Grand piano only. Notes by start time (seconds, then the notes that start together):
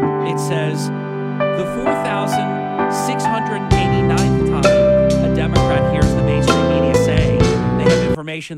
0.02 D3
1.40 D5
1.86 B3 D4 G4 E5
2.32 F#5
2.78 B3 D4 G4 G5
3.25 A5
3.71 C3
5.55 C4 E4 G4
6.48 C4 E4 G4
7.40 B2